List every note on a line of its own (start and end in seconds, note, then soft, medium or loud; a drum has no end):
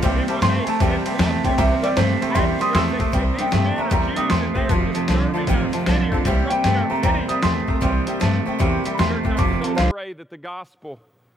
0.02 0.18 C2 loud
0.02 0.28 C3 medium
0.02 0.26 C3 medium
0.02 0.28 E3 medium
0.02 0.26 G3 loud
0.02 0.29 A#3 medium
0.02 0.28 C4 loud
0.02 0.26 G4 loud
0.02 0.18 C5 loud
0.02 0.19 E5 loud
0.02 0.19 G5 loud
0.02 kick loud
0.02 ride medium
0.28 0.41 C3 medium
0.28 0.41 G3 medium
0.28 0.41 A#3 soft
0.28 0.42 C4 medium
0.28 0.42 G4 medium
0.28 0.37 C5 medium
0.28 0.37 E5 medium
0.28 0.37 A5 loud
0.28 ride medium
0.41 0.57 G2 medium
0.41 0.65 C3 medium
0.41 0.67 E3 medium
0.41 0.65 A3 medium
0.41 0.68 A#3 medium
0.41 0.67 C4 medium
0.41 0.65 G4 medium
0.41 0.57 C5 medium
0.41 0.57 E5 medium
0.41 0.58 G5 medium
0.41 0.67 C6 loud
0.41 snare loud
0.41 ride medium
0.64 0.80 C3 medium
0.64 0.80 A3 medium
0.64 0.81 C4 medium
0.64 0.81 G4 medium
0.64 0.75 C5 medium
0.64 0.76 E5 medium
0.64 0.66 G#5 medium
0.64 0.76 A#5 medium
0.64 muted upright bass stroke medium
0.64 ride medium
0.69 0.81 A#3 soft
0.69 1.43 A5 loud
0.80 0.96 E2 medium
0.80 1.06 C3 medium
0.80 1.04 C3 medium
0.80 1.07 E3 medium
0.80 1.04 G3 loud
0.80 1.07 A#3 medium
0.80 1.05 C4 medium
0.80 1.04 G4 medium
0.80 0.96 C5 loud
0.80 0.96 E5 medium
0.80 0.96 G5 loud
0.80 kick loud
0.80 ride medium
1.05 1.18 C3 medium
1.05 1.19 G3 medium
1.05 1.19 A#3 soft
1.05 1.20 C4 medium
1.05 1.19 G4 medium
1.05 1.14 C5 medium
1.05 1.14 E5 medium
1.05 1.14 G5 medium
1.05 muted upright bass stroke medium
1.05 ride medium
1.19 1.35 E2 medium
1.19 1.42 C3 medium
1.19 1.45 E3 medium
1.19 1.42 A3 medium
1.19 1.45 A#3 medium
1.19 1.44 C4 medium
1.19 1.42 G4 medium
1.19 1.34 C5 medium
1.19 1.35 E5 medium
1.19 1.35 G5 medium
1.19 snare loud
1.19 ride medium
1.44 1.57 C3 medium
1.44 1.57 A3 medium
1.44 1.58 A#3 soft
1.44 1.58 C4 medium
1.44 1.58 G4 medium
1.44 1.53 C5 medium
1.44 1.53 E5 medium
1.44 1.58 G5 medium
1.44 1.53 G5 medium
1.44 muted upright bass stroke medium
1.44 kick medium
1.44 ride medium
1.58 1.73 C2 loud
1.58 1.84 C3 medium
1.58 1.81 C3 medium
1.58 1.84 E3 medium
1.58 1.81 G3 medium
1.58 1.84 A#3 medium
1.58 1.82 C4 medium
1.58 1.81 G4 medium
1.58 1.73 C5 loud
1.58 1.73 E5 medium
1.58 1.83 E5 loud
1.58 1.74 A#5 loud
1.58 kick loud
1.58 ride medium
1.82 1.96 C3 medium
1.82 1.96 G3 medium
1.82 1.96 A#3 soft
1.82 1.97 C4 soft
1.82 1.97 G4 medium
1.82 1.92 C5 medium
1.82 1.97 D5 medium
1.82 1.92 E5 medium
1.82 1.92 G5 medium
1.82 ride medium
1.96 2.13 G2 medium
1.96 2.20 C3 medium
1.96 2.22 E3 medium
1.96 2.20 A3 medium
1.96 2.23 A#3 medium
1.96 2.22 C4 medium
1.96 2.20 G4 medium
1.96 2.12 C5 medium
1.96 2.22 C5 loud
1.96 2.12 E5 medium
1.96 2.12 G5 medium
1.96 snare loud
1.96 ride medium
2.21 2.34 C3 medium
2.21 2.35 A3 medium
2.21 2.35 C4 medium
2.21 2.35 G4 medium
2.21 2.30 C5 medium
2.21 2.30 E5 medium
2.21 2.30 G5 medium
2.21 muted upright bass stroke medium
2.21 ride medium
2.25 2.34 A#3 soft
2.31 2.51 C5 loud
2.31 2.59 E5 medium
2.31 2.34 B5 medium
2.35 2.51 E2 medium
2.35 2.61 C3 medium
2.35 2.59 C3 medium
2.35 2.61 E3 medium
2.35 2.59 G3 medium
2.35 2.60 A#3 medium
2.35 2.59 C4 medium
2.35 2.58 G4 medium
2.35 2.51 E5 medium
2.35 2.51 G5 loud
2.35 2.59 C6 loud
2.35 kick loud
2.35 ride medium
2.59 2.74 C3 medium
2.59 2.74 G3 medium
2.59 2.73 A#3 medium
2.59 2.74 C4 medium
2.59 2.74 G4 medium
2.59 2.69 C5 medium
2.59 2.69 E5 medium
2.59 2.69 G5 medium
2.59 2.73 C6 medium
2.59 2.75 D#6 loud
2.59 muted upright bass stroke medium
2.59 ride medium
2.73 2.90 E2 loud
2.73 2.98 C3 medium
2.73 3.00 E3 medium
2.73 2.98 A3 loud
2.73 3.00 A#3 medium
2.73 2.99 C4 medium
2.73 2.98 G4 medium
2.73 2.89 C5 medium
2.73 2.90 E5 medium
2.73 2.90 G5 medium
2.73 3.11 C6 medium
2.73 3.13 E6 loud
2.73 snare loud
2.73 ride medium
2.99 3.12 C3 medium
2.99 3.13 A3 medium
2.99 3.13 A#3 soft
2.99 3.13 C4 medium
2.99 3.13 G4 medium
2.99 3.08 C5 medium
2.99 3.08 E5 medium
2.99 3.08 A5 medium
2.99 muted upright bass stroke medium
2.99 kick medium
2.99 ride medium
3.12 3.29 C2 medium
3.12 3.38 C3 medium
3.12 3.37 C3 medium
3.12 3.39 E3 medium
3.12 3.37 G3 medium
3.12 3.39 A#3 medium
3.12 3.38 C4 medium
3.12 3.37 G4 medium
3.12 3.28 C5 medium
3.12 3.28 E5 medium
3.12 3.29 G5 loud
3.12 kick loud
3.12 closed hi-hat medium
3.38 3.51 C3 medium
3.38 3.52 G3 medium
3.38 3.51 A#3 soft
3.38 3.51 C4 soft
3.38 3.52 G4 soft
3.38 3.47 C5 medium
3.38 3.47 E5 medium
3.38 3.48 G5 medium
3.38 3.51 G5 medium
3.38 muted upright bass stroke medium
3.38 closed hi-hat medium
3.51 3.69 G2 medium
3.51 3.76 C3 medium
3.51 3.77 E3 medium
3.51 3.76 A3 medium
3.51 3.78 A#3 medium
3.51 3.77 C4 medium
3.51 3.75 G4 medium
3.51 3.67 C5 medium
3.51 3.68 E5 medium
3.51 3.68 G5 medium
3.51 3.78 G5 medium
3.51 snare loud
3.51 closed hi-hat medium
3.74 3.90 C3 medium
3.74 3.91 G4 medium
3.74 3.86 C5 medium
3.74 3.76 A5 medium
3.78 3.91 A3 medium
3.78 3.90 A#3 soft
3.78 3.91 C4 soft
3.78 3.86 E5 medium
3.78 3.86 A5 medium
3.78 3.90 A#5 medium
3.78 muted upright bass stroke medium
3.90 4.07 E2 medium
3.90 4.16 C3 medium
3.90 4.14 C3 medium
3.90 4.17 E3 medium
3.90 4.15 G3 medium
3.90 4.17 A#3 medium
3.90 4.16 C4 medium
3.90 4.15 G4 medium
3.90 4.07 C5 medium
3.90 4.07 E5 medium
3.90 4.07 G5 loud
3.90 4.16 A#5 medium
3.90 kick loud
3.90 closed hi-hat medium
4.15 4.29 C3 medium
4.15 4.29 G3 medium
4.15 4.30 A#3 soft
4.15 4.31 C4 soft
4.15 4.30 G4 soft
4.15 4.25 C5 medium
4.15 4.25 E5 medium
4.15 4.25 G5 medium
4.15 4.30 D#6 medium
4.15 muted upright bass stroke medium
4.15 closed hi-hat medium
4.30 4.47 E2 medium
4.30 4.54 C3 medium
4.30 4.56 E3 medium
4.30 4.54 A3 medium
4.30 4.56 A#3 medium
4.30 4.55 C4 medium
4.30 4.54 G4 medium
4.30 4.46 C5 medium
4.30 4.46 E5 medium
4.30 4.46 G5 medium
4.30 5.06 C6 medium
4.30 snare loud
4.30 closed hi-hat medium
4.55 4.68 C3 medium
4.55 4.69 A3 medium
4.55 4.71 A#3 soft
4.55 4.70 C4 medium
4.55 4.69 G4 medium
4.55 4.64 C5 medium
4.55 4.64 E5 medium
4.55 4.64 G5 medium
4.55 muted upright bass stroke medium
4.55 kick medium
4.69 4.85 F1 medium
4.69 4.93 F2 medium
4.69 4.95 F2 medium
4.69 4.95 C3 medium
4.69 4.93 C3 medium
4.69 4.96 D#3 medium
4.69 4.95 A3 medium
4.69 4.94 C4 medium
4.69 4.93 F4 medium
4.69 4.85 C5 loud
4.69 4.85 F5 medium
4.69 4.85 A5 loud
4.69 kick loud
4.69 closed hi-hat medium
4.94 5.07 F2 medium
4.94 5.08 C3 medium
4.94 5.07 D#3 soft
4.94 5.08 A3 medium
4.94 5.09 C4 medium
4.94 5.09 F4 medium
4.94 5.03 C5 medium
4.94 5.03 F5 medium
4.94 5.03 A5 medium
4.94 muted upright bass stroke medium
4.94 closed hi-hat medium
5.08 5.24 C2 medium
5.08 5.32 F2 medium
5.08 5.32 D3 medium
5.08 5.34 D#3 medium
5.08 5.34 A3 medium
5.08 5.34 C4 medium
5.08 5.32 F4 medium
5.08 5.24 C5 medium
5.08 5.24 F5 medium
5.08 5.24 A5 loud
5.08 snare loud
5.08 closed hi-hat medium
5.33 5.46 F2 medium
5.33 5.47 D3 medium
5.33 5.48 D#3 medium
5.33 5.48 A3 medium
5.33 5.48 C4 medium
5.33 5.48 F4 medium
5.33 5.42 C5 medium
5.33 5.42 F5 medium
5.33 5.42 A5 medium
5.47 5.63 A1 medium
5.47 5.71 F2 medium
5.47 5.74 F2 medium
5.47 5.71 C3 medium
5.47 5.74 C3 medium
5.47 5.74 D#3 loud
5.47 5.73 A3 medium
5.47 5.73 C4 loud
5.47 5.71 F4 medium
5.47 5.63 C5 loud
5.47 5.63 F5 loud
5.47 5.63 G5 loud
5.47 kick loud
5.47 closed hi-hat medium
5.73 5.86 F2 medium
5.73 5.86 C3 medium
5.73 5.85 D#3 soft
5.73 5.86 A3 medium
5.73 5.87 C4 medium
5.73 5.87 F4 medium
5.73 5.81 C5 medium
5.73 5.82 F5 medium
5.73 5.82 A5 medium
5.73 muted upright bass stroke medium
5.73 closed hi-hat medium
5.86 6.02 B1 medium
5.86 6.10 F2 medium
5.86 6.10 D3 medium
5.86 6.12 D#3 medium
5.86 6.13 A3 medium
5.86 6.12 C4 medium
5.86 6.11 F4 medium
5.86 6.02 C5 medium
5.86 6.03 F5 medium
5.86 6.03 A5 medium
5.86 snare loud
5.86 closed hi-hat medium
6.12 6.25 F2 medium
6.12 6.25 D3 medium
6.12 6.26 D#3 medium
6.12 6.26 A3 medium
6.12 6.26 C4 medium
6.12 6.26 F4 medium
6.12 6.21 C5 medium
6.12 6.21 F5 medium
6.12 6.21 A5 medium
6.12 muted upright bass stroke medium
6.12 kick medium
6.25 6.41 C2 medium
6.25 6.51 C3 medium
6.25 6.49 C3 medium
6.25 6.52 E3 medium
6.25 6.49 G3 medium
6.25 6.52 A#3 medium
6.25 6.51 C4 medium
6.25 6.50 G4 loud
6.25 6.41 C5 loud
6.25 6.42 E5 loud
6.25 6.42 G5 loud
6.25 kick loud
6.25 closed hi-hat medium
6.50 6.64 C3 medium
6.50 6.64 G3 medium
6.50 6.64 A#3 soft
6.50 6.65 C4 soft
6.50 6.65 G4 medium
6.50 6.60 C5 medium
6.50 6.60 E5 medium
6.50 6.62 G5 loud
6.50 6.60 G5 medium
6.50 muted upright bass stroke medium
6.50 closed hi-hat medium
6.63 6.80 G2 medium
6.63 6.88 C3 medium
6.63 6.90 E3 medium
6.63 6.88 A3 medium
6.63 6.91 A#3 medium
6.63 6.90 C4 medium
6.63 6.88 G4 medium
6.63 6.80 C5 medium
6.63 6.80 E5 medium
6.63 6.89 G5 medium
6.63 6.81 A5 medium
6.63 snare loud
6.63 closed hi-hat medium
6.85 6.88 A5 soft
6.90 7.03 C3 medium
6.90 7.03 A3 medium
6.90 7.02 A#3 soft
6.90 7.03 C4 medium
6.90 7.03 G4 medium
6.90 6.99 C5 medium
6.90 6.99 E5 medium
6.90 6.99 A5 medium
6.90 7.02 A#5 medium
6.90 muted upright bass stroke medium
7.03 7.19 E2 medium
7.03 7.29 C3 medium
7.03 7.27 C3 medium
7.03 7.29 E3 medium
7.03 7.28 G3 medium
7.03 7.29 A#3 medium
7.03 7.29 C4 medium
7.03 7.27 G4 medium
7.03 7.19 C5 loud
7.03 7.20 E5 medium
7.03 7.20 G5 loud
7.03 7.29 A#5 medium
7.03 kick loud
7.03 closed hi-hat medium
7.28 7.42 C3 medium
7.28 7.42 G3 medium
7.28 7.41 A#3 soft
7.28 7.43 C4 medium
7.28 7.43 G4 medium
7.28 7.37 C5 medium
7.28 7.38 E5 medium
7.28 7.38 G5 medium
7.28 7.42 D#6 medium
7.28 muted upright bass stroke medium
7.28 closed hi-hat medium
7.42 7.59 E2 medium
7.42 7.66 C3 medium
7.42 7.68 E3 medium
7.42 7.66 A3 medium
7.42 7.69 A#3 medium
7.42 7.66 G4 medium
7.42 7.59 C5 medium
7.42 7.59 E5 medium
7.42 7.59 G5 medium
7.42 8.19 C6 medium
7.42 snare loud
7.42 closed hi-hat medium
7.67 7.80 C3 medium
7.67 7.81 A3 medium
7.67 7.80 A#3 soft
7.67 7.81 C4 medium
7.67 7.81 G4 medium
7.67 7.77 C5 medium
7.67 7.77 E5 medium
7.67 7.77 A#5 medium
7.67 muted upright bass stroke medium
7.67 kick medium
7.81 7.98 C2 medium
7.81 8.07 C3 medium
7.81 8.05 C3 medium
7.81 8.07 E3 medium
7.81 8.05 G3 medium
7.81 8.08 A#3 medium
7.81 8.07 C4 medium
7.81 8.05 G4 medium
7.81 7.98 C5 loud
7.81 7.98 E5 medium
7.81 7.98 G5 loud
7.81 kick loud
7.81 closed hi-hat medium
8.07 8.20 C3 medium
8.07 8.20 G3 medium
8.07 8.19 A#3 soft
8.07 8.21 C4 medium
8.07 8.21 G4 medium
8.07 8.16 C5 medium
8.07 8.16 E5 medium
8.07 8.16 G5 medium
8.07 closed hi-hat medium
8.20 8.38 G2 medium
8.20 8.44 C3 medium
8.20 8.46 E3 medium
8.20 8.45 A3 medium
8.20 8.47 A#3 medium
8.20 8.46 C4 medium
8.20 8.44 G4 medium
8.20 8.36 C5 medium
8.20 8.37 E5 medium
8.20 8.37 A5 loud
8.20 snare loud
8.20 closed hi-hat medium
8.46 8.59 C3 medium
8.46 8.59 A3 medium
8.46 8.58 A#3 soft
8.46 8.59 C4 medium
8.46 8.59 G4 medium
8.46 8.55 C5 medium
8.46 8.55 E5 medium
8.46 8.55 G5 medium
8.46 muted upright bass stroke medium
8.59 8.76 E2 medium
8.59 8.85 C3 medium
8.59 8.84 C3 medium
8.59 8.86 E3 medium
8.59 8.84 G3 medium
8.59 8.86 A#3 medium
8.59 8.84 C4 medium
8.59 8.83 G4 loud
8.59 8.75 C5 loud
8.59 8.75 E5 loud
8.59 8.76 G5 loud
8.59 kick loud
8.59 closed hi-hat medium
8.84 8.98 C3 medium
8.84 8.99 G3 medium
8.84 8.98 A#3 medium
8.84 8.98 C4 medium
8.84 8.99 G4 medium
8.84 8.94 C5 medium
8.84 8.94 E5 medium
8.84 8.94 G5 medium
8.84 muted upright bass stroke medium
8.84 closed hi-hat medium
8.94 9.24 E3 medium
8.94 8.98 B5 medium
8.99 9.15 E2 medium
8.99 9.23 C3 medium
8.99 9.23 A3 medium
8.99 9.25 A#3 medium
8.99 9.23 C4 medium
8.99 9.22 G4 medium
8.99 9.15 C5 medium
8.99 9.15 E5 medium
8.99 9.15 G5 medium
8.99 9.38 C6 medium
8.99 snare loud
8.99 closed hi-hat medium
9.23 9.38 C3 medium
9.23 9.38 A3 medium
9.23 9.38 A#3 soft
9.23 9.37 C4 soft
9.23 9.38 G4 medium
9.23 9.33 C5 medium
9.23 9.33 E5 medium
9.23 9.34 G5 medium
9.23 kick medium
9.37 9.54 F1 medium
9.37 9.64 F2 medium
9.37 9.62 F2 medium
9.37 9.64 C3 medium
9.37 9.62 C3 medium
9.37 9.64 D#3 medium
9.37 9.63 A3 medium
9.37 9.62 C4 medium
9.37 9.60 F4 medium
9.37 9.54 C5 loud
9.37 9.54 F5 medium
9.37 9.54 A5 loud
9.37 9.64 D6 medium
9.37 kick loud
9.37 closed hi-hat medium
9.62 9.76 F2 medium
9.62 9.77 C3 medium
9.62 9.74 D#3 soft
9.62 9.76 A3 soft
9.62 9.76 C4 soft
9.62 9.77 F4 medium
9.62 9.72 C5 medium
9.62 9.72 F5 medium
9.62 9.78 A5 medium
9.62 9.73 A5 medium
9.62 closed hi-hat medium
9.75 9.91 C2 medium
9.75 9.91 F2 medium
9.75 9.91 D3 medium
9.75 9.91 D#3 medium
9.75 9.91 A3 medium
9.75 9.91 C4 medium
9.75 9.91 F4 medium
9.75 9.91 C5 medium
9.75 9.91 F5 loud
9.75 9.91 F5 medium
9.75 9.91 C6 medium
9.75 snare loud
9.75 closed hi-hat medium